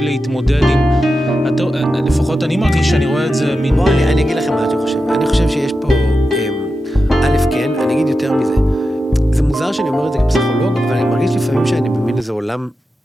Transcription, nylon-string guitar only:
0.00 0.17 G4 medium
0.62 0.98 F4 loud
1.02 1.64 D#4 medium
3.86 4.28 G4 loud
4.28 4.89 F4 medium
5.90 6.26 G4 medium
6.31 6.66 G4 medium
7.11 7.47 F4 loud
7.52 8.13 D#4 medium
10.35 10.71 G4 loud
10.76 11.37 F4 medium

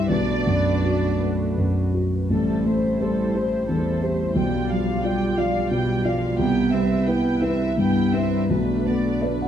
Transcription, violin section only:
0.00 0.10 E5 medium
0.11 1.19 D5 medium
2.30 2.63 A4 soft
2.66 3.01 C5 soft
3.00 3.35 A4 soft
3.35 3.69 C5 soft
3.68 4.00 A4 soft
4.02 4.36 C5 soft
4.36 4.68 G5 soft
4.70 5.04 F5 soft
5.03 5.37 G5 soft
5.37 5.71 F5 soft
5.71 6.02 G5 soft
6.05 6.39 F5 soft
6.38 6.70 G5 medium
6.72 7.07 E5 soft
7.07 7.42 G5 soft
7.42 7.77 E5 soft
7.78 8.11 G5 soft
8.13 8.49 E5 soft
8.49 8.83 B4 soft
8.86 9.22 D5 soft
9.23 9.48 B4 soft

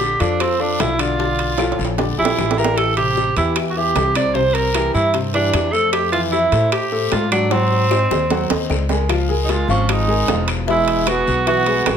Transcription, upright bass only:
0.00 0.14 A#1 medium
0.20 0.76 F2 medium
0.80 1.73 B1 medium
1.79 2.15 A#1 medium
2.18 2.36 A#1 medium
2.38 3.31 A1 medium
3.36 3.92 E2 medium
3.95 4.88 C2 medium
4.94 5.50 G2 medium
5.53 6.46 F2 medium
6.52 7.08 A2 medium
7.12 8.05 G#2 medium
8.11 8.48 D#2 medium
8.50 8.69 D#2 medium
8.70 9.63 C#2 medium
9.68 10.24 G#1 medium
10.28 11.21 E1 medium
11.27 11.83 B1 medium
11.86 11.96 A1 medium

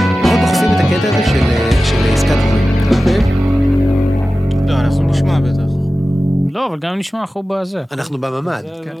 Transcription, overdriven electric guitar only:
0.00 1.13 F#2 medium
0.00 0.53 A3 medium
0.00 0.22 C#4 medium
0.00 0.53 F#4 medium
0.23 0.82 C#4 medium
0.54 1.42 F#4 medium
0.83 1.72 C#4 medium
1.13 1.72 A3 medium
1.43 1.72 F#4 medium
1.71 6.45 F#2 medium
1.71 6.46 C#3 medium
1.71 6.47 F#3 medium
1.71 6.48 A3 medium
1.71 6.48 C#4 medium
1.71 6.49 A4 loud

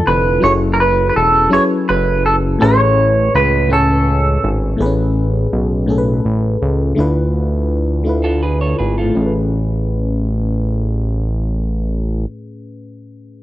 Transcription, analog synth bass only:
0.08 0.39 F1 loud
0.44 1.11 F#1 loud
1.16 1.48 E1 loud
1.89 2.57 F#1 medium
2.62 3.30 A1 loud
3.35 4.38 C#2 loud
4.44 4.75 G#1 medium
4.80 5.48 A1 loud
5.53 6.20 B1 medium
6.25 6.57 A1 medium
6.62 6.94 C#2 medium
6.98 8.75 D2 medium
8.80 9.12 G#1 medium
9.16 12.25 A1 medium

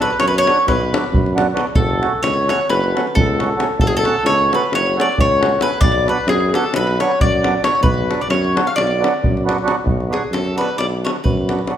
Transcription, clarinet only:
0.01 0.19 B4 medium
0.21 0.28 C#5 medium
0.28 0.36 B4 medium
0.38 0.65 C#5 medium
0.68 1.33 B4 medium
1.76 2.19 A4 medium
2.24 2.47 C#5 medium
2.51 2.68 C#5 medium
2.71 3.13 B4 medium
3.20 3.76 A4 medium
3.82 3.87 A4 medium
3.89 3.95 G#4 medium
3.99 4.24 A4 loud
4.28 4.51 C#5 medium
4.54 4.71 B4 medium
4.75 4.97 C#5 medium
5.00 5.17 D5 medium
5.21 5.59 C#5 medium
5.63 5.80 B4 medium
5.83 6.06 D5 loud
6.09 6.27 B4 medium
6.29 6.52 G#4 loud
6.54 6.72 A4 medium
6.74 6.98 B4 medium
7.02 7.20 C#5 medium
7.22 7.61 D5 medium
7.65 7.82 C#5 medium
7.83 8.20 B4 medium
8.23 8.28 D5 medium
8.29 8.66 C#5 medium
8.70 8.75 F5 medium
8.76 9.42 D5 medium

